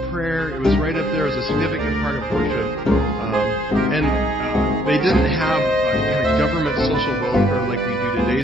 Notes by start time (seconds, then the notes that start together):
Already playing: C2 C3 D#3 A#3 C4 G4
0.38 G#4 C5
0.51 F4 G#4
0.64 C2 C3 D#3 G3 D4 G4 A#4
0.93 G#4 C5
1.48 G1 D3 F3 A#3 D4 G#4
1.76 D2 A#4 D5
2.20 G#4 C5
2.30 D2 D3 F3 A#3 D4 F4 G#4
2.35 A#4
2.49 G#4 C5
2.76 G4 A#4
2.85 C#2 C#3 F3 G#3 C#4 F4 A#4
2.90 F4 G#4
3.32 G#4 C5
3.70 G#1 C3 D#3 G#3 C4 F#4 G4
3.76 A#4
3.98 C2 D#4
4.03 G#4
4.54 C2 C3 D#3 G#3 C4 F#4
4.85 G#4 C5
4.98 F#4 A#4
5.09 C#2 C#3 F3 G#3 C4 F4 G#4
5.14 C5
5.40 C5 D#5
5.92 G#1 D3 A3 C4 F#4
6.21 D2 C5 E5
6.64 B4 D5
6.76 A1 D3 A3 C4 F#4 A4 C5
6.93 B4 D5
7.21 A4 C5
7.32 G1 G3 B3 F4 G4 B4
7.76 B4 D5
8.16 D2 G3 B3 F4 G#4 C5